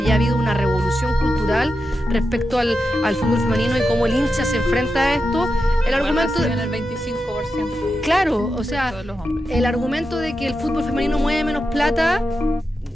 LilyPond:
<<
  \new Staff \with { instrumentName = "Soprano saxophone" } { \time 11/8 \key ees \major \tempo 4 = 104 bes'1 r8 c''4 | bes'8 c''8 d''8 c''4. bes'4. c''8 bes'8 | ces''1 r4. | r1 r4. | }
  \new Staff \with { instrumentName = "Marimba" } { \time 11/8 \key ees \major bes4 bes'4 ees'8 g'4 bes8 bes'4 ees'8 | bes4 bes'4 d'8 f'4 bes8 bes'4 d'8 | ces'4 ces''4 ees'8 aes'4 ces'8 ces''4 ees'8 | bes4 bes'4 ees'8 g'4 bes8 bes'4 ees'8 | }
  \new Staff \with { instrumentName = "Duduk" } { \time 11/8 \key ees \major r1 r4. | r1 r4. | r1 r4. | bes1~ bes4. | }
  \new Staff \with { instrumentName = "Upright bass" } { \clef bass \time 11/8 \key ees \major c,1~ c,4. | bes,,1~ bes,,4. | aes,,1~ aes,,4. | ees,1~ ees,4. | }
>>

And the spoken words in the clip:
y ha habido una revolución cultural respecto al, al fútbol femenino y cómo el hincha se enfrenta a esto, el Igual argumento... reciben el 25%. Claro, o sea, de los hombres. El argumento de que el fútbol femenino mueve menos plata